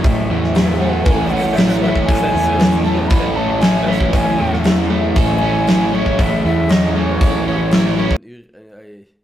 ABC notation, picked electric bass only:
X:1
M:4/4
L:1/8
Q:1/4=117
K:A
V:1 name="Picked electric bass" clef=bass
A,,, E,,3 A,,,4 | A,,, E,,3 A,,,4 | A,,, E,,3 A,,,4 | A,,, E,,3 A,,,4 |]